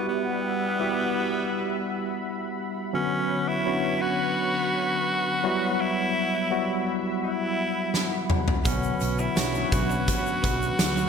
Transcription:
Already playing: tine electric piano G3 B3 E4 F#4 G4, analog synth pad G3 E5 F#5 B5
0.08 tenor saxophone B3
0.80 tine electric piano G3 B3 E4 F#4 G4
2.93 tine electric piano D3 F#3 B3 C#4 F#4, tenor saxophone C#4, analog synth pad B4 C#5 F#5
3.48 tenor saxophone E4
3.65 tine electric piano F#3 B3 C#4 D4 F#4
4.01 tenor saxophone F#4
5.43 tine electric piano F#3 G3 B3 E4 F#4, analog synth pad E5
5.81 tenor saxophone E4
6.51 tine electric piano F#3 G3 B3 E4 F#4
7.24 tenor saxophone E4
7.94 snare
8.30 mid tom
8.48 floor tom
8.64 fingered electric bass B1, tine electric piano D3 F#3 B3 C#4 F#4, clean electric guitar B3, tenor saxophone C#4, analog synth pad B4 C#5, kick, closed hi-hat, shaker
8.83 shaker
9.00 fingered electric bass B1, muted clean electric guitar stroke, closed hi-hat, shaker
9.18 clean electric guitar C#4, tenor saxophone E4, shaker
9.36 fingered electric bass B1, tine electric piano F#3 B3 C#4 D4 F#4, clean electric guitar D4, snare, closed hi-hat, tambourine, shaker
9.54 muted clean electric guitar stroke, shaker
9.72 fingered electric bass B1, tenor saxophone F#4, kick, closed hi-hat, shaker
9.90 clean electric guitar D4, shaker
10.08 kick, closed hi-hat, shaker
10.26 shaker
10.43 fingered electric bass B1, clean electric guitar B3, kick, closed hi-hat
10.62 shaker
10.79 fingered electric bass D2, snare, closed hi-hat, tambourine, shaker
10.96 clean electric guitar F#3, shaker

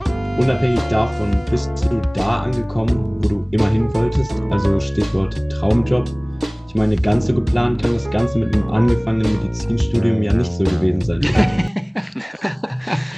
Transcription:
0.02 upright piano F3 A3, tenor saxophone G4, closed hi-hat
0.06 fretless electric bass G1, upright piano B3 G4, tenor saxophone F4, kick
0.41 closed hi-hat
0.76 fretless electric bass D2, trombone C#4, snare, closed hi-hat
1.10 trombone B3, open hi-hat
1.33 kick
1.47 fretless electric bass C#2, trombone A3, closed hi-hat
1.81 trombone C#4, kick, closed hi-hat
2.04 muted fretless electric bass stroke, kick
2.17 fretless electric bass G1, trombone D4, snare, closed hi-hat
2.53 closed hi-hat
2.88 fretless electric bass F#1, upright piano G#3 A3 E4, kick, closed hi-hat
3.23 kick, closed hi-hat
3.58 fretless electric bass C#2, upright piano A4, snare, closed hi-hat
3.80 upright piano G#4
3.94 fretless electric bass A1, upright piano A4, closed hi-hat
4.15 kick
4.29 fretless electric bass B1, upright piano G#3 A3 E4, closed hi-hat
4.51 upright piano B4
4.64 fretless electric bass C#2, upright piano C#5, kick, closed hi-hat
5.00 fretless electric bass A1, snare, closed hi-hat
5.35 fretless electric bass D2, closed hi-hat
5.70 fretless electric bass C#2, upright piano E3 B3 D#4, kick, closed hi-hat
6.06 closed hi-hat
6.41 fretless electric bass A#1, snare, closed hi-hat
6.77 fretless electric bass G#1, open hi-hat
6.98 kick
7.12 fretless electric bass F#1, upright piano E3 G#3 A#3 D#4, closed hi-hat
7.47 fretless electric bass G#1, kick, closed hi-hat
7.83 fretless electric bass C#2, upright piano A#4, snare, closed hi-hat
8.05 upright piano G#4
8.19 upright piano C#5, closed hi-hat
8.53 fretless electric bass B1, upright piano D#3 G#3 A#3 C#4, kick, closed hi-hat
8.75 upright piano B4
8.88 upright piano A#4, kick, closed hi-hat
9.24 fretless electric bass A#1, snare, closed hi-hat
9.59 fretless electric bass G#1, closed hi-hat
9.80 kick
9.94 fretless electric bass F#2, upright piano D#3 G#3 A#3 C#4, closed hi-hat
10.30 fretless electric bass F2, kick, closed hi-hat
10.65 fretless electric bass D#2, snare, closed hi-hat
11.00 fretless electric bass A1, closed hi-hat
11.34 fretless electric bass G#1, upright piano F#3 A#3 B3 F#5, kick, closed hi-hat

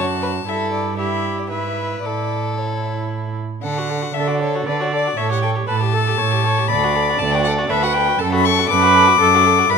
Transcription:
Already playing: cello F#2, viola F#4, violin A5
0.22 violin B4
0.46 cello G2, viola E4, violin A4 E5
0.72 violin D5
0.98 viola E4, violin G4 E5
1.38 violin D5
1.50 cello G#2, viola E4, violin B4 E5
2.03 cello A2, viola E4, violin A4 D5
2.57 viola E4, violin C#5
3.63 cello D3, violin A4 F#5
3.78 violin F#4
3.90 violin A4
4.02 violin F#4
4.14 cello D3, violin A4 E5, viola A4
4.27 violin F#4 D5
4.41 violin A4 C#5
4.55 violin F#4
4.66 cello D3, violin A4 B4, viola D5
4.81 violin F#4 C#5
4.93 violin A4 D5
5.07 violin F#4
5.17 cello A2, violin A4 E5, viola C#5
5.30 violin G4 F#5
5.42 violin A4 G5
5.56 violin G4
5.67 cello A2, violin A4 A5, viola B4
5.81 violin G4
5.92 viola A4, violin A4
6.07 violin G4
6.18 cello A2, violin A4, viola C#5
6.31 violin G4
6.44 violin A4, viola C#5
6.58 violin G4
6.68 cello D2, violin A4 B5, viola D5
6.84 violin F#4
6.95 violin A4
7.10 violin F#4
7.19 cello D2, violin A4 A5
7.32 violin F#4 G5
7.44 violin A4 F#5
7.58 violin F#4
7.70 cello D2, violin A4 E5, viola B4
7.83 violin F#4 F#5
7.94 violin A4 G5
8.08 violin F#4
8.19 cello F#2, viola A4, violin A4 A5
8.32 violin F#4 B5
8.46 violin A4 C#6
8.58 violin F#4
8.70 cello F#2, violin A4 D6, viola B4
8.83 violin F#4
8.95 violin A4
9.07 violin F#4
9.20 cello F#2, violin A4, viola A4
9.34 violin F#4
9.45 violin A4
9.59 violin F#4
9.70 cello G2, violin E4 B5, viola B4

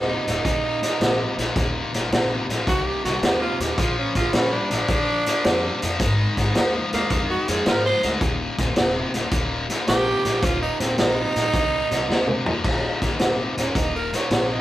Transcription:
Already playing: upright bass D#1, overdriven electric guitar D#2 C3
0.09 tenor saxophone D#4
0.27 upright bass D#1, overdriven electric guitar D#2 A#2, snare, closed hi-hat
0.45 upright bass D#1, overdriven electric guitar D#2 A#2, kick, closed hi-hat
0.83 overdriven electric guitar D#2 A#2, snare, closed hi-hat
1.00 upright bass A#1, overdriven electric guitar D#2 C3, snare, closed hi-hat
1.37 upright bass A#1, overdriven electric guitar D#2 A#2, snare, closed hi-hat
1.56 upright bass D#1, overdriven electric guitar D#2 A#2, kick, closed hi-hat
1.93 upright bass D#1, overdriven electric guitar D#2 A#2, snare, closed hi-hat
2.10 upright bass A#1, overdriven electric guitar D#2 C3, snare, closed hi-hat
2.49 upright bass A#1, overdriven electric guitar D#2 A#2, snare, closed hi-hat
2.67 upright bass C2, overdriven electric guitar D#2 A#2, tenor saxophone F#4, kick, closed hi-hat
2.87 tenor saxophone G4
3.04 upright bass C2, overdriven electric guitar D#2 A#2, tenor saxophone F#4, snare, closed hi-hat
3.22 upright bass D#2, overdriven electric guitar D#2 C3, tenor saxophone G4, snare, closed hi-hat
3.42 tenor saxophone F4
3.60 upright bass D#2, overdriven electric guitar D#2 A#2, tenor saxophone G4, snare, closed hi-hat
3.78 upright bass A#1, overdriven electric guitar A#2 F3, tenor saxophone F4, kick, closed hi-hat
3.99 tenor saxophone C#4
4.15 upright bass A#1, overdriven electric guitar A#2 F3, tenor saxophone F4, kick, snare, closed hi-hat
4.32 upright bass A#1, overdriven electric guitar A#2 G3, tenor saxophone C#4, snare, closed hi-hat
4.52 tenor saxophone D4
4.71 upright bass A#1, overdriven electric guitar A#2 F3, snare, closed hi-hat
4.88 upright bass A#1, overdriven electric guitar A#2 F3, kick, closed hi-hat
5.26 overdriven electric guitar A#2 F3, snare, closed hi-hat
5.44 upright bass F2, overdriven electric guitar A#2 G3, snare, closed hi-hat
5.82 upright bass F2, overdriven electric guitar A#2 F3, snare, closed hi-hat
6.00 upright bass G#1, overdriven electric guitar G#2 D#3, kick, closed hi-hat
6.37 upright bass G#1, overdriven electric guitar G#2 D#3, kick, snare, closed hi-hat
6.55 upright bass D#2, overdriven electric guitar G#2 F3, snare, closed hi-hat
6.93 upright bass D#2, overdriven electric guitar G#2 D#3, tenor saxophone A#3, snare, closed hi-hat
7.10 upright bass F2, overdriven electric guitar G#2 D#3, kick, closed hi-hat
7.30 tenor saxophone F#4
7.48 upright bass F2, overdriven electric guitar G#2 D#3, tenor saxophone G#4, snare, closed hi-hat
7.66 overdriven electric guitar G#2 F3, upright bass G#2, tenor saxophone A#4, snare, closed hi-hat
7.86 tenor saxophone C5
8.03 upright bass D2, overdriven electric guitar G#2 D#3, snare, closed hi-hat
8.21 upright bass D#1, overdriven electric guitar D#2 A#2, kick, closed hi-hat
8.58 upright bass D#1, overdriven electric guitar D#2 A#2, kick, snare, closed hi-hat
8.76 upright bass D#1, overdriven electric guitar D#2 C3, snare, closed hi-hat
9.14 upright bass D#1, overdriven electric guitar D#2 A#2, snare, closed hi-hat
9.31 upright bass D#1, overdriven electric guitar D#2 A#2, kick, closed hi-hat
9.70 overdriven electric guitar D#2 A#2, snare, closed hi-hat
9.87 upright bass A#1, overdriven electric guitar D#2 C3, tenor saxophone G4, snare, closed hi-hat
10.25 upright bass A#1, overdriven electric guitar D#2 A#2, snare, closed hi-hat
10.43 upright bass D#1, overdriven electric guitar D#2 A#2, tenor saxophone F4, kick, closed hi-hat
10.62 tenor saxophone D#4
10.80 upright bass D#1, overdriven electric guitar D#2 A#2, tenor saxophone C4, snare, closed hi-hat
10.98 upright bass A#1, overdriven electric guitar D#2 C3, tenor saxophone D#4, snare, closed hi-hat
11.36 upright bass A#1, overdriven electric guitar D#2 A#2, snare, closed hi-hat
11.53 upright bass C2, overdriven electric guitar D#2 A#2, kick, closed hi-hat
11.91 upright bass C2, overdriven electric guitar D#2 A#2, snare, closed hi-hat
12.09 upright bass D#2, overdriven electric guitar D#2 C3, snare
12.27 mid tom
12.46 overdriven electric guitar D#2 A#2, upright bass D#2, floor tom
12.64 upright bass D#1, overdriven electric guitar D#2 A#2, kick, crash
13.02 upright bass D#1, overdriven electric guitar D#2 A#2, kick, snare, closed hi-hat
13.19 upright bass D#1, overdriven electric guitar D#2 C3, snare, closed hi-hat
13.57 upright bass D#1, overdriven electric guitar D#2 A#2, tenor saxophone C#4, snare, closed hi-hat
13.75 upright bass D#1, overdriven electric guitar D#2 A#2, tenor saxophone D#4, kick, closed hi-hat
13.96 tenor saxophone A#4
14.13 overdriven electric guitar D#2 A#2, tenor saxophone C#5, snare, closed hi-hat
14.30 upright bass A#1, overdriven electric guitar D#2 C3, snare, closed hi-hat
14.52 tenor saxophone D#5

